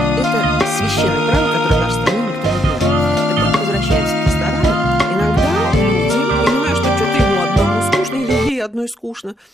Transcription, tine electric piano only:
Already playing: D#3 A#3 D4 F4
0.97 D#3 A#3 D4 F4
2.81 D#3 A3 C4 F4
3.37 D#3 A3 C4 F4
3.91 A3 C4 D#4 F4
4.64 D#3 A3 C4 F4
5.73 D3 A#3 C4 G4
6.83 D3 A#3 C4 G4

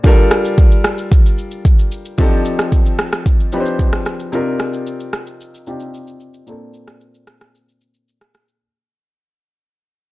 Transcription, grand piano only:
0.03 G3 D4 F4 A4 A#4
2.18 F3 C4 D4 D#4 G4 A4
3.52 F3 C4 D4 D#4 G4 B4
3.60 C5
4.32 C3 C4 D4 D#4 F4 A#4
5.67 C3 C4 D4 D#4 F4 G4
6.46 A#2 A#3 C4 D4 A4

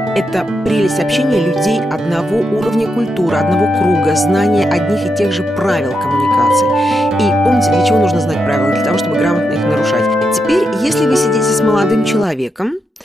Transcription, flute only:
Already playing: E5
0.71 D5
3.31 G5
4.18 F#5
4.61 E5
5.05 D5
5.93 B5
6.72 A5
7.12 G5
7.52 F#5
8.34 E5
9.17 D5
9.60 C5
10.46 B4
10.91 A4

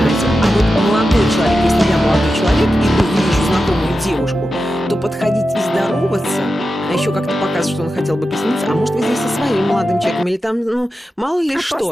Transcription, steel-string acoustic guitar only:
3.83 F2 C3 F3 G3 C4 F4
4.17 F3 G3 C4 F4
4.34 F3 G3 C4 F4
4.51 F2 C3 F3 G3 C4 F4
4.86 F3 G3 C4 F4
5.03 F3 G3 C4 F4
5.55 F3 G3 C4 F4
5.71 F3 G3 C4 F4
5.89 F2 C3 F3 G3 C4 F4
6.24 G2 D3 G3 B3 D4 G4
6.41 G3 B3 D4 G4
6.58 G2 D3 G3 B3 D4 G4
6.93 G3 B3 D4 G4
7.11 G3 B3 D4 G4
7.27 G2 D3 G3 B3 D4 G4
7.62 G3 B3 D4 G4
7.79 G3 B3 D4 G4
8.31 G3 B3 D4 G4
8.49 G3 B3 D4 G4
8.65 G2 D3 G3 B3 D4 G4
9.00 D2 A2 D3 A3 F4
9.17 D3 A3 F4
9.34 D2 A2 D3 A3 F4
9.69 A2 D3 A3 F4
9.86 D3 A3 F4
10.04 D2 A2 D3 A3 F4

